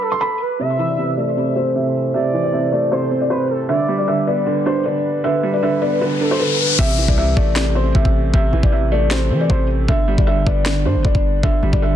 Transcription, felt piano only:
0.12 C6
0.21 B5
0.60 E5
0.89 D5
0.98 E5
1.17 D5
1.56 C5
1.76 E5
2.14 E5
2.44 D5
2.53 E5
2.72 D5
2.92 C5
3.21 D5
3.30 C5
3.69 E5
3.98 D5
4.08 E5
4.27 D5
4.66 C5
4.85 D5
5.24 E5
5.54 D5
5.63 E5
5.82 D5
6.01 B4
6.31 C5
6.40 B4
6.79 E5
7.08 D5
7.18 E5
7.37 D5
7.75 C5
7.95 E5
8.34 E5
8.63 D5
8.72 E5
8.92 D5
9.11 C5
9.41 D5
9.50 C5
9.88 E5
10.18 D5
10.27 E5
10.47 D5
10.86 C5
11.05 D5
11.43 E5
11.73 D5
11.83 E5

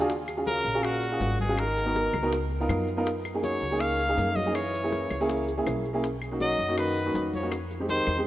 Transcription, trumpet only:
0.47 A#4
0.85 F#4
1.41 G#4
1.59 A#4
3.44 C#5
3.80 F5
4.36 D#5
4.55 C#5
6.41 D#5
6.79 B4
7.35 C#5
7.90 C5

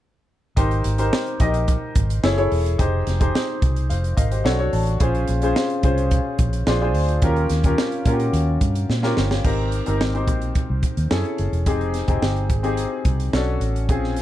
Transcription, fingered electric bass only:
0.57 G#1
0.85 G#1
1.40 A#1
1.96 G#1
2.23 F#1
2.52 E1
2.79 F1
3.07 F1
3.62 C2
3.91 F1
4.17 G#1
4.45 B1
4.73 A1
5.00 A#1
5.29 A#1
5.84 C2
6.39 A#1
6.67 A#1
6.95 D2
7.23 D#2
7.50 D#2
8.06 A#2
8.33 D#2
8.61 G2
8.89 A#2
9.17 G1
9.45 G#1
9.88 G1
10.01 G#1
10.28 A#1
10.70 C2
10.97 D#2
11.11 F#2
11.39 F#1
11.52 E1
11.66 F1
12.08 F1
12.22 G1
12.50 G#1
13.06 C2
13.33 B1
13.60 A1
13.89 A#1

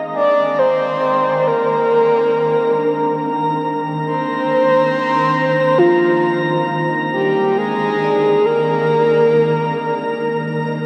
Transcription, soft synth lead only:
0.15 D5
0.59 C5
1.47 A#4
4.05 C5
5.78 F4
7.12 G4
7.58 G#4
8.45 A#4

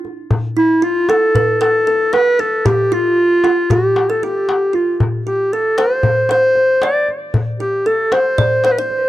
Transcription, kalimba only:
0.57 E4
0.82 F4
1.10 A4
1.36 B4
1.61 A4
1.87 A4
2.13 B4
2.39 A4
2.66 G4
2.92 F4
3.44 F4
3.71 G4
4.10 A4
4.23 G4
4.73 F4
5.27 G4
5.53 A4
5.78 C5
6.31 C5
6.83 D5
7.60 G4
7.86 A4
8.12 C5
8.38 D5
8.65 C5
8.78 C5

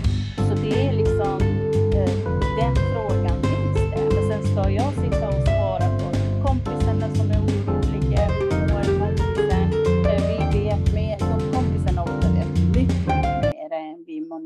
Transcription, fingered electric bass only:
0.04 G1
0.39 G1
0.74 G1
1.26 muted fingered electric bass stroke
1.40 G2
1.75 G2
2.27 F1
2.61 C2
2.76 G1
3.09 G1
3.43 G1
3.96 muted fingered electric bass stroke
4.11 G2
4.44 G2
4.96 F1
5.30 C2
5.46 G1
5.79 G1
6.13 G1
6.66 muted fingered electric bass stroke
6.82 G2
7.15 G2
7.67 F1
7.83 muted fingered electric bass stroke
8.01 C2
8.17 F1
8.51 F1
8.85 F1
9.39 muted fingered electric bass stroke
9.52 F2
9.86 F2
10.39 D#2
10.53 G1
10.72 F1
10.87 F1
11.20 F1
11.55 F1
12.22 F2
12.55 F2
13.08 D#2
13.42 A1

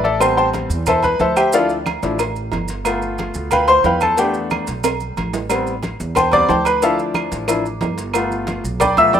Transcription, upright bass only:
Already playing: A1
0.69 E2
1.20 D2
2.03 A1
2.53 G1
3.35 D2
3.84 E2
4.68 B1
5.17 A1
6.00 E2
6.49 D2
7.32 A1
7.82 G1
8.64 B1
9.13 E2

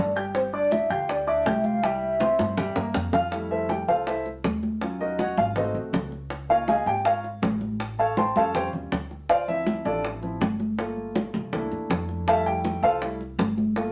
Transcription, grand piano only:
0.16 G4 G5 G6
0.53 D4 D5 D6
0.90 G4 G5 G6
1.27 D4 D5 D6
1.46 G4 G5 G6
1.83 G3 G4 G5
2.20 C4 C5 C6
2.57 G3 G4 G5
2.76 A#3 A#4 A#5
3.14 F4 F5 F6
3.32 G3 A3 E4
3.51 E4 A4 C5 E5
3.70 G4 G5
3.88 F4 A4 C5 F5
4.07 E4 A4 C5 E5
4.81 F#3 C#4 F4
5.01 D#4 F#4 A#4 D#5
5.20 F#4 C#5 D#5 F#5
5.38 F4 F5
5.56 A3 C4 D#4 F#4 A4 C5 D#5
6.49 A#3 D#4 F4 A#4 C#5 F5
6.69 G#4 D#5 F5 G#5
6.87 G4 G5
7.06 F4 A#4 C#5 F5
7.99 A4 C#5 F5 A5
8.18 C5 G5 A5 C6
8.36 G3 C#4 F4 A4 C#5 F5 A5
8.55 G4 C5 C#5 G5
9.30 F4 C5 D5 F5
9.48 F3 C4 E4 E5
9.86 D4 F4 A4 D5
10.22 F3 C4 E4
10.78 A3 A#3 F4
11.53 A3 A#3 D4 E4
12.27 G3 A3 E4 A4 E5 F5 A5
12.46 G4 G5
12.83 F4 A4 C5 F5
13.02 G3 A3 E4
13.76 A3 A#3 F4

